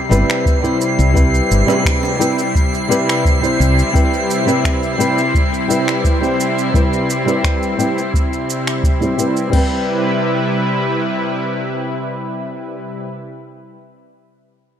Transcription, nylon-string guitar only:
0.09 G3 C4 E4 B4
0.62 G3 C4 E4 C5
1.14 G3 C4 E4 B4
1.66 G3 C4 E4 B4
2.19 G3 C4 E4 B4
2.88 G3 C4 E4 B4
3.41 G3 C4 E4 C5
3.93 G3 C4 E4 B4
4.46 G3 C4 E4 B4
4.98 G3 C4 E4 B4
5.68 G3 C4 E4 B4
6.21 G3 C4 E4 C5
6.73 G3 C4 E4 B4
7.26 G3 C4 E4 B4
7.77 G3 C4 E4 B4
9.00 G3 C4 E4 C5
9.17 G3 C4 E4 B4
9.50 G3 C4
9.54 E4 B4

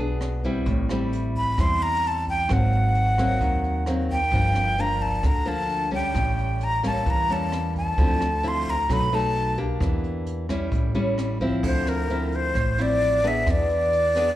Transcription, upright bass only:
Already playing: B1
0.66 A1
1.58 E2
2.49 G#1
3.41 D#2
4.31 G1
5.23 D2
6.15 A1
7.06 E2
7.98 D2
8.89 B1
9.80 E2
10.72 A1
11.63 D2
12.55 A1
13.47 E2

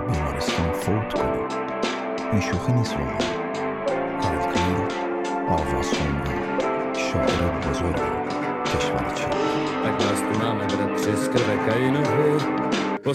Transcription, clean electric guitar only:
Already playing: D3 F#3 B3 D4
0.12 D3 F#3 B3 D4
0.31 F#3 B3 D4
0.47 G2 D3 F#3 B3 D4
0.80 D3 F#3 B3 D4
1.00 F#3 B3 D4
1.15 C3 G3 A3 E4
1.48 C3 G3 A3 E4
1.68 G3 A3 E4
1.82 C3 G3 A3 E4
2.17 C3 G3 A3 E4
2.86 C3 G3 A3 E4
3.05 G3 A3 E4
3.20 C3 G3 A3 E4
3.54 C3 G3 A3 E4
3.73 G3 A3 E4
3.88 A2 F3 G3 C#4 F4
4.21 F3 G3 C#4 F4
4.40 G3 C#4 F4
4.56 A2 F3 G3 C#4 F4
4.89 F3 G3 C#4 F4
5.57 F3 G3 C#4 F4
5.76 G3 C#4 F4
5.92 A2 F3 G3 C#4 F4
6.26 F3 G3 C#4 F4
6.44 G3 C#4 F4
6.59 D3 G3 C4 E4
7.12 G3 C4 E4
7.27 D3 G3 C4 E4
7.61 D3 G3 C4 E4
7.95 G2 D3 F#3 B3 D4
8.30 D3 F#3 B3 D4
8.48 F#3 B3 D4
8.63 G2 D3 F#3 B3 D4
8.98 D3 F#3 B3 D4
9.16 F#3 B3 D4
9.32 G3 C4 D#4 A4
9.66 G3 C4 D#4 A4
10.01 G3 C4 D#4 A4
10.35 G3 C4 D#4 A4
10.53 C4 D#4 A4
10.88 C4 D#4 A4
11.37 G3 C4 D#4 A4
11.70 G3 C4 D#4 A4
11.89 C4 D#4 A4
12.05 G3 C4 D#4 A4
12.38 G3 C4 D#4 A4
12.73 G3 C4 D#4 A4

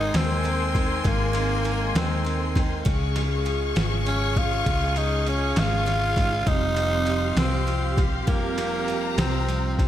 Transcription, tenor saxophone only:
Already playing: D#4
0.16 C4
1.07 A#3
1.97 C4
4.08 C#4
4.38 F4
4.98 D#4
5.28 C#4
5.59 F4
6.48 D#4
7.38 C4
8.28 A#3
9.19 C4

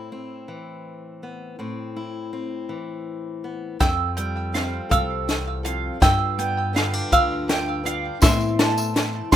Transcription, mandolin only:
3.80 E6
4.17 G5
4.54 F5
4.91 E6
5.65 F5
6.02 E6
6.39 G5
6.76 F5
7.12 E6
7.49 G5
7.86 F5
8.22 C6
8.59 A5
9.32 C6

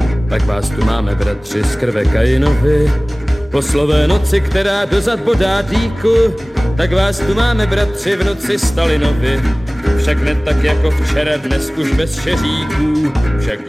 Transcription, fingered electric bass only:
0.00 A#1
0.63 G#1
0.82 A#1
2.06 C2
2.47 A#1
3.29 C#2
3.92 C2
4.11 C#2
5.34 G#1
5.76 F#1
6.58 A#1
7.21 G#1
7.40 A#1
8.64 C2
9.05 A#1
9.87 C#2
10.50 C2
10.69 C#2
11.93 G#1
12.34 F#1
13.16 A#1

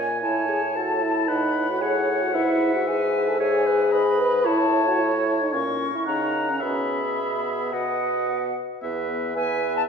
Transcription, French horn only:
0.22 E4
0.49 G#4
0.76 F#4
1.02 E4
1.28 D#4
1.70 F#4
1.82 G#4
2.23 F#4
2.35 E4
2.76 F#4
2.88 G#4
3.28 A4
3.41 G#4
4.20 B4
4.47 E4
4.88 F#4
5.00 E4
5.41 D#4
5.53 C#4
5.95 E4
6.07 D#4
6.50 C#4
6.63 C#4
7.18 B3
8.82 B3
9.37 B3

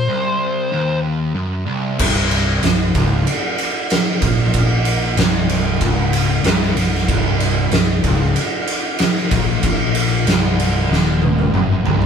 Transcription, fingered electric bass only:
2.00 C1
2.63 C1
2.95 C#1
4.22 A#1
5.16 C1
5.81 C#1
6.43 C1
6.75 C1
7.08 C1
7.71 C1
8.04 C#1
9.31 A#1
10.26 C1
10.90 D#1
11.53 F#1
11.85 C1

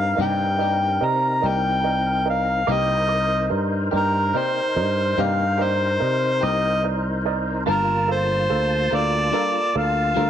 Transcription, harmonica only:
Already playing: F5
0.22 G5
1.05 A#5
1.47 G5
2.30 F5
2.72 D#5
3.97 A#4
4.37 C5
5.21 F5
5.63 C5
6.44 D#5
7.71 A#4
8.12 C5
8.95 D5
9.78 F5

